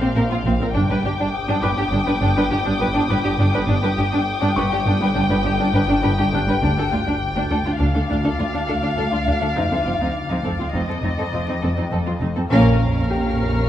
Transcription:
Already playing: synth drone A#1, violin section F5 C6 D6 G6
0.01 cello section A#2, viola section C4, violin section C4
0.15 double bass section A#1, cello section A#2, viola section C4, violin section A#4
0.30 cello section A#2, viola section C4, violin section F4
0.44 double bass section A#1, cello section A#2, viola section C4, violin section C4
0.60 cello section A#2, viola section C4, violin section A#4
0.74 double bass section G1, synth drone G1, cello section G2, violin section D4 G5 D6, viola section D4
0.90 cello section G2, viola section D4, violin section B4
1.04 double bass section G1, cello section G2, viola section D4, violin section G4
1.19 cello section G2, viola section D4, violin section D4
1.33 violin section D#6
1.48 cello section G2, viola section D4, violin section D4
1.62 double bass section G1, cello section G2, viola section D4, violin section B4, felt piano D6
1.77 cello section G2, viola section D4, violin section G4
1.91 double bass section G1, cello section G2, viola section D4, violin section D4
2.07 cello section G2, viola section D4, violin section B4
2.21 double bass section G1, cello section G2, violin section D4, viola section D4
2.36 cello section G2, viola section D4, violin section B4
2.50 double bass section G1, cello section G2, viola section D4, violin section G4
2.65 cello section G2, violin section D4, viola section D4
2.80 double bass section G1, cello section G2, viola section D4, violin section B4
2.94 cello section G2, violin section D4, viola section D4
3.09 double bass section G1, cello section G2, viola section D4, violin section B4
3.24 cello section G2, viola section D4, violin section G4
3.38 double bass section G1, cello section G2, viola section D4, violin section D4
3.53 cello section G2, viola section D4, violin section B4
3.67 double bass section G1, synth drone G1, cello section G2, viola section D4, violin section D4 G5
3.83 cello section G2, viola section D4, violin section B4
3.97 double bass section G1, cello section G2, viola section D4, violin section G4
4.12 cello section G2, viola section D4, violin section D4
4.41 cello section G2, violin section D4, viola section D4
4.56 double bass section G1, cello section G2, viola section D4, violin section B4, felt piano C#6
4.71 cello section G2, viola section D4, violin section G4
4.86 double bass section G1, cello section G2, viola section D4, violin section D4
5.00 cello section G2, viola section D4, violin section B4
5.15 double bass section G1, cello section G2, viola section D4, violin section D4
5.29 cello section G2, viola section D4, violin section B4
5.44 double bass section G1, cello section G2, viola section D4, violin section G4
5.59 cello section G2, viola section D4, violin section D4
5.74 double bass section G1, cello section G2, viola section D4, violin section B4
5.87 cello section G2, viola section D4, violin section D4
6.02 double bass section G1, cello section G2, viola section D4, violin section B4
6.18 cello section G2, viola section D4, violin section G4
6.32 double bass section G1, cello section G2, viola section D4, violin section D4, felt piano G4 F#6
6.47 cello section G2, viola section D4, violin section B4
6.62 cello section D2, double bass section D2, synth drone D2, viola section D4, violin section D4 D6
6.77 cello section D2, viola section D4, violin section A4
6.91 double bass section D2, cello section D2, viola section D4, violin section F4
7.06 cello section D2, viola section D4, violin section D4
7.24 violin section A6
7.35 cello section D2, violin section D4, viola section D4
7.50 cello section D2, double bass section D2, viola section D4, violin section A4
7.65 cello section D2, viola section D4, violin section F4
7.79 double bass section D2, cello section D2, violin section D4 F5, viola section D4
7.94 cello section D2, viola section D4, violin section A4
8.09 double bass section D2, cello section D2, viola section D4, violin section D4
8.24 cello section D2, viola section D4, violin section A4
8.39 cello section D2, double bass section D2, viola section D4, violin section F4
8.53 cello section D2, violin section D4, viola section D4
8.68 cello section D2, double bass section D2, viola section D4, violin section A4
8.82 cello section D2, viola section D4, violin section D4
8.97 cello section D2, double bass section D2, viola section D4, violin section A4
9.11 cello section D2, viola section D4, violin section F4
9.26 double bass section D2, cello section D2, violin section D4, viola section D4
9.40 cello section D2, viola section D4, violin section A4
9.55 double bass section F1, cello section F2, synth drone F2, viola section C4, violin section D#4, felt piano D#4 D#5
9.71 cello section F2, viola section C4, violin section A4
9.85 double bass section F1, cello section F2, viola section C4, violin section F4
10.00 cello section F2, viola section C4, violin section D#4
10.29 cello section F2, viola section C4, violin section D#4
10.44 double bass section F1, cello section F2, viola section C4, violin section A4
10.58 cello section F2, viola section C4, violin section F4
10.74 double bass section F1, cello section F2, viola section C4, violin section D#4 D#5
10.88 cello section F2, viola section C4, violin section A4
11.03 double bass section F1, cello section F2, viola section C4, violin section D#4
11.18 cello section F2, viola section C4, violin section A4
11.33 double bass section F1, cello section F2, viola section C4, violin section F4
11.48 cello section F2, viola section C4, violin section D#4
11.62 double bass section F1, cello section F2, viola section C4, violin section A4
11.76 cello section F2, viola section C4, violin section D#4
11.91 double bass section F1, cello section F2, viola section C4, violin section A4
12.06 cello section F2, viola section C4, violin section F4
12.20 double bass section F1, cello section F2, viola section C4, violin section D#4
12.35 cello section F2, viola section C4, violin section A4
12.50 double bass section A#1, synth drone A#1, cello section A#2, french horn section A#3 C#4, viola section C#4, violin section A#4 F5 A#5 F6
13.10 felt piano G4 G5, violin section C#6

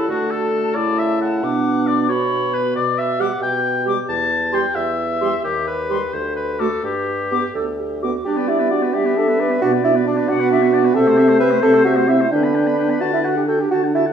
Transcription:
0.08 bassoon D3, french horn A3, clarinet F#4, oboe F#4, flute A5
0.31 oboe A4
0.75 bassoon C#3, clarinet E4, oboe D5, flute A5
0.99 oboe E5
1.21 oboe F#5
1.42 bassoon B2, french horn B3, clarinet D4, flute D6
1.87 oboe D5
2.09 french horn B3, clarinet F#4, oboe C#5, flute B5
2.54 oboe B4
2.75 bassoon B2, oboe D5
2.98 oboe E5
3.19 french horn G3, clarinet G4, oboe F#5, flute D6
3.41 bassoon B2, oboe G5
3.85 french horn G3, clarinet G4, flute D6
4.08 bassoon E2, oboe A5
4.52 french horn G3, clarinet G4, oboe G5, flute C6
4.75 bassoon E2, oboe E5
5.21 french horn G3, clarinet G4, flute C6
5.43 bassoon D#2, oboe G4
5.67 oboe B4
5.90 french horn G3, clarinet G4, flute C6
6.13 bassoon D2, oboe C5
6.36 oboe B4
6.59 french horn A3, clarinet F#4, oboe A4, flute D6
6.83 bassoon G2, oboe G4
7.31 french horn B3, clarinet G4, flute D6
7.55 bassoon D2, clarinet A4
7.79 clarinet G4
8.02 french horn B3, clarinet F#4, flute D6
8.25 french horn G3, clarinet D4, bassoon G4, oboe D5, flute D5
8.37 clarinet B3, oboe B4
8.48 clarinet D4, bassoon E4, oboe D5
8.59 clarinet B3, oboe B4
8.71 clarinet D4, bassoon F#4, oboe D5
8.82 clarinet B3, oboe B4
8.92 french horn G3, clarinet D4, bassoon G4, oboe D5, flute E5
9.04 clarinet B3, oboe B4
9.16 clarinet D4, bassoon A4, oboe D5
9.27 clarinet B3, oboe B4
9.37 clarinet D4, bassoon B4, oboe D5
9.49 clarinet B3, oboe B4
9.60 french horn B2, clarinet D4, bassoon F#4, oboe D5, flute D5
9.71 clarinet B3, oboe B4
9.82 clarinet D4, bassoon E4, oboe D5
9.93 clarinet B3, oboe B4
10.04 clarinet D4, bassoon D4, oboe D5
10.16 clarinet B3, oboe B4
10.27 french horn B2, clarinet D4, bassoon F#4, oboe D5, flute F#5
10.38 clarinet B3, oboe B4
10.49 clarinet D4, oboe D5, flute E5
10.60 clarinet B3, oboe B4
10.70 clarinet D4, flute D5, oboe D5
10.83 clarinet B3, oboe B4
10.95 french horn C3, clarinet C4, bassoon A4, flute C5, oboe E5
11.06 clarinet A3, oboe C5
11.18 clarinet C4, oboe E5
11.28 clarinet A3, oboe C5
11.39 clarinet C4, bassoon B4, oboe E5
11.51 clarinet A3, oboe C5
11.62 french horn C3, clarinet C4, bassoon A4, oboe E5
11.74 clarinet A3, oboe C5
11.85 clarinet C4, bassoon F#4, oboe E5
11.96 clarinet A3, oboe C5
12.07 clarinet C4, bassoon E4, oboe E5
12.19 clarinet A3, oboe C5
12.25 bassoon E4
12.30 french horn D3, clarinet D4, bassoon D4, flute B4, oboe G5
12.42 clarinet B3, oboe B5
12.54 clarinet D4, oboe G5
12.65 clarinet B3, oboe B5
12.76 clarinet D4, oboe G5
12.88 clarinet B3, oboe B5
12.99 french horn D3, clarinet F#4, bassoon F#4, oboe A5
13.11 clarinet D4, bassoon E4
13.23 clarinet F#4, bassoon F#4, oboe F#5
13.36 clarinet D4, bassoon G4
13.48 clarinet F#4, bassoon A4, oboe G5
13.59 clarinet D4, bassoon G4
13.70 french horn D3, clarinet F#4, bassoon F#4, oboe A5
13.83 clarinet D4, oboe F#5
13.94 bassoon E4, clarinet F#4, oboe A5
14.06 clarinet D4, oboe F#5

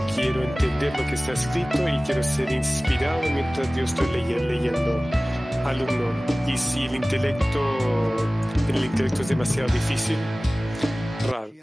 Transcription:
Already playing: picked electric bass G1, distorted electric guitar A2 E3 A3 C#4 E4, overdriven electric guitar A4, clean electric guitar C#5
0.18 picked electric bass C#2, clean electric guitar D5
0.23 closed hi-hat
0.56 picked electric bass D2, distorted electric guitar D3 A3, clean electric guitar E5, kick, closed hi-hat
0.61 distorted electric guitar D4 F#4
0.95 picked electric bass D2, clean electric guitar F#5, closed hi-hat
1.35 picked electric bass B1, closed hi-hat
1.71 picked electric bass D2, clean electric guitar E5, snare, closed hi-hat
2.09 picked electric bass D2, clean electric guitar D5, closed hi-hat
2.47 picked electric bass D2, clean electric guitar E5, closed hi-hat
2.85 picked electric bass E1, distorted electric guitar E3 B3 E4, clean electric guitar F#5, kick, closed hi-hat
2.89 distorted electric guitar G4
3.23 picked electric bass E1, clean electric guitar G5, closed hi-hat
3.63 picked electric bass E1, closed hi-hat
3.98 picked electric bass E1, clean electric guitar C#5, kick, snare, closed hi-hat
4.37 picked electric bass D2, clean electric guitar B4, closed hi-hat
4.74 picked electric bass C#2, clean electric guitar D5, closed hi-hat
5.12 picked electric bass B1, distorted electric guitar B2 F#3 B3 D4 F#4, clean electric guitar E5, kick, closed hi-hat
5.52 picked electric bass B1, closed hi-hat
5.89 picked electric bass A1, clean electric guitar D5, closed hi-hat
6.28 picked electric bass B1, snare, closed hi-hat
6.66 picked electric bass B1, closed hi-hat
7.03 picked electric bass G1, clean electric guitar D5, closed hi-hat
7.40 picked electric bass A1, distorted electric guitar A2 E3 A3 C#4 E4, overdriven electric guitar A4, clean electric guitar C#5, kick, closed hi-hat
7.79 picked electric bass A1, closed hi-hat
8.18 picked electric bass A1, closed hi-hat
8.55 picked electric bass A1, kick, snare
8.75 snare
8.93 picked electric bass G1, high tom
9.12 mid tom
9.31 picked electric bass A1, mid tom
9.50 floor tom
9.68 picked electric bass A1, distorted electric guitar A2 E3 A3 C#4 E4, kick, crash, tambourine
10.06 picked electric bass A2, overdriven electric guitar E3, distorted electric guitar A3 C#4 E4, ride
10.43 picked electric bass A1, distorted electric guitar E3 A3 C#4 E4, kick, ride, tambourine
10.82 picked electric bass A1, distorted electric guitar A2 E3 A3 C#4 E4, snare, ride
11.19 picked electric bass A1, ride, tambourine

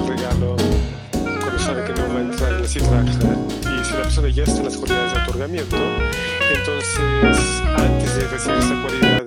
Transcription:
Already playing: upright bass F2, upright piano D#3 G#3 C#4 F#4 A#5
0.17 snare
0.30 upright bass F#2, hi-hat pedal, mid tom
0.58 upright piano F3 A#3 D#4 G#4, snare
0.72 upright bass G#2, kick, crash
1.13 upright bass F#2, upright piano D#3 G#3 C#4 F#4, hi-hat pedal, ride
1.26 tenor saxophone A#4
1.36 tenor saxophone G#4
1.41 ride
1.48 tenor saxophone F4
1.55 upright bass F2, tenor saxophone F#4
1.66 tenor saxophone D#4
1.72 tenor saxophone B3
1.77 tenor saxophone G#3
1.87 tenor saxophone A#3
1.96 upright bass D#2, upright piano C#3 F#3 B3 F4, tenor saxophone B3, ride
2.09 tenor saxophone D#3
2.18 tenor saxophone F#3
2.30 tenor saxophone A#3
2.38 upright bass C#2, tenor saxophone B3, hi-hat pedal, ride
2.50 tenor saxophone F#3
2.65 ride
2.79 upright bass B1, upright piano C#3 F#3 B3 F4, snare, hi-hat pedal, ride
3.07 kick
3.21 upright bass G#1, upright piano D#3 G#3 C#4 F#4, ride
3.49 snare
3.62 upright bass A#1, tenor saxophone F4, hi-hat pedal, ride
3.76 snare
3.90 tenor saxophone D#4, snare
4.04 upright bass B1, ride
4.45 upright bass D#2, upright piano D#3 G#3 C#4 F#4, ride
4.86 upright bass F2, tenor saxophone F#4, snare, hi-hat pedal, ride
5.15 tenor saxophone F4, kick, ride
5.28 upright bass F#2, ride
5.57 snare
5.70 upright bass G#2, upright piano F3 A#3 D#4 G#4, tenor saxophone F#4, ride
5.98 tenor saxophone A#4, kick
6.12 upright bass F2, tenor saxophone B4, hi-hat pedal, ride
6.27 snare
6.40 tenor saxophone C#5, snare
6.53 upright bass F#2, tenor saxophone B4, ride
6.81 tenor saxophone A#4
6.94 upright bass B1, tenor saxophone G#4, ride
7.22 upright piano D#3 G#3 C#4 F#4, tenor saxophone A#4
7.35 upright bass A#1, tenor saxophone F#4, ride
7.64 tenor saxophone D#4, kick
7.77 upright bass B1, upright piano D#3 G#3 C#4 F#4, tenor saxophone C#4, hi-hat pedal, ride
8.06 tenor saxophone B3, snare, ride
8.18 upright bass G#1, tenor saxophone A#3, ride
8.45 upright piano C#3 F#3 B3 F4, tenor saxophone D#4
8.59 upright bass A#1, hi-hat pedal, ride
8.63 tenor saxophone F#4
8.88 tenor saxophone A#4, snare, ride
9.02 upright bass B1, upright piano D#3 G#3 C#4 F#4, tenor saxophone B4, ride

